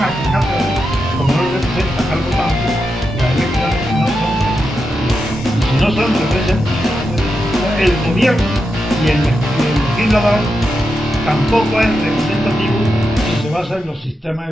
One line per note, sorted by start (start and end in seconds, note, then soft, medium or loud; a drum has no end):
0.00 0.22 C2 medium
0.00 0.24 C3 loud
0.00 0.25 G3 medium
0.00 0.25 C4 loud
0.08 0.26 A#5 loud
0.08 open hi-hat medium
0.24 0.41 F1 medium
0.24 0.39 F2 medium
0.24 0.39 C3 medium
0.24 0.44 A5 loud
0.24 kick medium
0.24 open hi-hat medium
0.41 0.74 G1 loud
0.41 0.75 G2 medium
0.41 0.76 D3 medium
0.41 0.77 G3 loud
0.41 0.60 G5 medium
0.41 kick loud
0.41 open hi-hat medium
0.59 0.78 G5 medium
0.59 snare loud
0.59 open hi-hat medium
0.76 0.93 F1 loud
0.76 0.92 F2 medium
0.76 0.93 C3 loud
0.76 0.94 F3 loud
0.76 1.26 C6 loud
0.76 kick loud
0.76 open hi-hat medium
0.93 1.10 F1 loud
0.93 1.11 F2 loud
0.93 1.11 C3 loud
0.93 1.11 F3 loud
0.93 kick loud
0.93 open hi-hat medium
1.11 1.28 F1 medium
1.11 1.26 F2 medium
1.11 1.26 C3 medium
1.11 open hi-hat medium
1.26 1.61 C2 medium
1.26 1.62 C3 medium
1.26 1.63 G3 loud
1.26 1.63 C4 loud
1.26 1.43 A#5 loud
1.26 snare loud
1.26 open hi-hat medium
1.45 open hi-hat medium
1.62 1.79 A#1 loud
1.62 1.80 A#2 loud
1.62 1.80 F3 loud
1.62 1.80 A#3 loud
1.62 kick loud
1.62 open hi-hat medium
1.80 2.29 F1 loud
1.80 2.31 F2 loud
1.80 2.32 C3 loud
1.80 2.33 F3 loud
1.80 kick loud
1.80 open hi-hat medium
1.98 snare loud
1.98 open hi-hat medium
2.15 open hi-hat medium
2.32 2.49 D1 medium
2.32 2.49 D2 loud
2.32 2.49 A2 loud
2.32 2.50 D3 loud
2.32 2.50 G5 medium
2.32 kick loud
2.32 open hi-hat medium
2.49 2.98 A#1 medium
2.49 3.02 A#2 medium
2.49 3.02 F3 loud
2.49 3.02 A#3 loud
2.49 2.64 F5 medium
2.49 kick loud
2.49 open hi-hat medium
2.65 2.81 F5 medium
2.65 snare loud
2.65 open hi-hat medium
2.82 3.18 D5 medium
2.82 open hi-hat medium
3.02 3.18 D1 medium
3.02 3.16 D2 medium
3.02 3.17 A2 medium
3.02 kick loud
3.02 open hi-hat medium
3.19 3.52 F1 loud
3.19 3.53 F2 loud
3.19 3.54 C3 loud
3.19 3.54 F3 loud
3.19 3.55 C5 loud
3.19 kick loud
3.19 open hi-hat medium
3.37 snare loud
3.37 open hi-hat medium
3.53 3.70 D1 medium
3.53 3.70 D2 loud
3.53 3.71 A2 loud
3.53 3.71 D3 loud
3.53 3.71 G5 loud
3.53 kick loud
3.53 open hi-hat medium
3.71 3.88 D#1 loud
3.71 3.88 D#2 loud
3.71 3.89 A#2 loud
3.71 3.89 D#3 loud
3.71 3.87 F5 loud
3.71 kick loud
3.71 open hi-hat medium
3.82 snare soft
3.87 4.05 D1 medium
3.87 4.06 D2 medium
3.87 4.06 A2 medium
3.87 4.04 G5 loud
3.87 open hi-hat medium
4.04 4.39 A1 medium
4.04 4.40 A2 loud
4.04 4.41 E3 loud
4.04 4.41 A3 loud
4.04 4.53 A5 loud
4.04 snare loud
4.04 open hi-hat medium
4.24 open hi-hat medium
4.41 4.57 G#1 loud
4.41 4.57 G#2 medium
4.41 4.58 D#3 loud
4.41 4.58 G#3 loud
4.41 kick loud
4.41 open hi-hat medium
4.58 5.06 D1 loud
4.58 5.07 D2 medium
4.58 5.08 A2 medium
4.58 5.08 D3 loud
4.58 kick loud
4.58 open hi-hat medium
4.76 snare medium
4.92 floor tom medium
5.08 5.26 D1 loud
5.08 5.25 D2 medium
5.08 5.26 A2 loud
5.08 5.27 D3 loud
5.08 kick loud
5.08 crash loud
5.27 5.44 D1 medium
5.27 5.41 D2 medium
5.27 5.41 A2 medium
5.27 open hi-hat medium
5.44 5.61 D1 medium
5.44 5.58 D2 medium
5.44 5.58 A2 medium
5.44 snare loud
5.44 open hi-hat medium
5.61 5.78 C2 loud
5.61 5.78 C3 loud
5.61 5.78 G3 medium
5.61 5.79 C4 loud
5.61 kick loud
5.61 open hi-hat medium
5.79 5.95 D1 medium
5.79 5.93 D2 medium
5.79 5.93 A2 medium
5.79 kick medium
5.79 open hi-hat medium
5.96 6.29 D1 loud
5.96 6.30 D2 medium
5.96 6.31 A2 loud
5.96 6.31 D3 medium
5.96 open hi-hat medium
6.14 snare loud
6.14 open hi-hat loud
6.31 6.47 G#1 loud
6.31 6.48 G#2 loud
6.31 6.48 D#3 loud
6.31 6.48 G#3 loud
6.31 kick loud
6.31 open hi-hat medium
6.48 6.65 D1 medium
6.48 6.63 D2 medium
6.48 6.63 A2 medium
6.48 kick loud
6.48 open hi-hat loud
6.65 6.82 F1 loud
6.65 6.82 F2 loud
6.65 6.83 C3 loud
6.65 6.83 F3 loud
6.65 open hi-hat medium
6.83 7.00 D#1 medium
6.83 7.00 D#2 medium
6.83 7.00 A#2 loud
6.83 7.01 D#3 loud
6.83 snare loud
6.83 open hi-hat loud
7.00 7.17 D1 medium
7.00 7.14 D2 medium
7.00 7.14 A2 medium
7.00 open hi-hat medium
7.17 7.50 G1 loud
7.17 7.52 G2 loud
7.17 7.52 D3 loud
7.17 7.52 G3 loud
7.17 kick loud
7.17 open hi-hat medium
7.35 open hi-hat medium
7.53 7.85 G#1 loud
7.53 7.87 G#2 loud
7.53 7.87 D#3 loud
7.53 7.87 G#3 loud
7.53 snare loud
7.53 open hi-hat medium
7.70 open hi-hat medium
7.87 8.03 A#1 loud
7.87 8.04 A#2 loud
7.87 8.04 F3 loud
7.87 8.04 A#3 loud
7.87 kick loud
7.87 open hi-hat medium
8.04 8.20 A#1 medium
8.04 8.18 A#2 medium
8.04 8.19 F3 medium
8.04 open hi-hat medium
8.21 8.38 A#1 medium
8.21 8.36 A#2 medium
8.21 8.36 F3 medium
8.21 snare loud
8.21 open hi-hat medium
8.39 8.55 G2 loud
8.39 8.56 G3 medium
8.39 8.56 D4 loud
8.39 8.56 G4 loud
8.39 kick loud
8.39 open hi-hat medium
8.56 8.72 A#1 medium
8.56 8.70 A#2 medium
8.56 8.70 F3 medium
8.56 kick medium
8.56 open hi-hat medium
8.73 9.05 A#1 loud
8.73 9.08 A#2 medium
8.73 9.08 F3 loud
8.73 9.07 A#3 loud
8.73 open hi-hat medium
8.90 snare loud
8.90 open hi-hat medium
9.07 9.24 D#2 loud
9.07 9.25 D#3 medium
9.07 9.25 A#3 loud
9.07 9.25 D#4 loud
9.07 kick loud
9.07 open hi-hat medium
9.24 9.41 A#1 medium
9.24 9.39 A#2 medium
9.24 9.39 F3 medium
9.24 kick loud
9.24 open hi-hat medium
9.41 9.58 C2 loud
9.41 9.58 C3 loud
9.41 9.59 G3 loud
9.41 9.59 C4 loud
9.41 open hi-hat medium
9.58 9.75 A#1 medium
9.58 9.75 A#2 medium
9.58 9.75 F3 loud
9.58 9.76 A#3 loud
9.58 snare loud
9.58 open hi-hat medium
9.76 10.08 A#1 loud
9.76 10.10 A#2 medium
9.76 10.10 F3 loud
9.76 10.11 A#3 loud
9.76 kick loud
9.76 open hi-hat medium
9.93 open hi-hat medium
10.10 10.27 A#1 loud
10.10 10.27 A#2 medium
10.10 10.28 F3 medium
10.10 10.28 A#3 loud
10.10 kick loud
10.10 open hi-hat medium
10.28 10.60 A#1 loud
10.28 10.61 A#2 medium
10.28 10.63 F3 loud
10.28 10.63 A#3 loud
10.28 high tom medium
10.45 floor tom loud
10.62 13.09 D1 loud
10.62 13.16 D2 loud
10.62 13.18 A2 loud
10.62 kick loud
10.62 crash medium
10.66 13.20 D3 loud
10.79 kick medium
10.79 crash soft
10.97 crash soft
11.14 kick medium
11.14 crash medium
11.31 crash soft
11.48 kick medium
11.48 crash medium
11.65 crash medium
11.83 kick medium
11.83 crash medium
11.99 crash medium
12.18 snare loud
12.34 high tom loud
12.51 high tom loud
12.68 mid tom medium
12.85 mid tom loud
13.03 floor tom loud
13.16 13.31 D1 loud
13.16 13.32 D2 loud
13.16 13.33 A2 loud
13.16 kick loud
13.16 snare loud
13.16 crash loud
13.20 13.34 D3 loud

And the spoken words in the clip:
a quien hace las listas como no representan al votante, las elecciones no son representativas. Y si no son representativas, el gobierno y el, legislador tampoco es representativo si se basa en los sistemas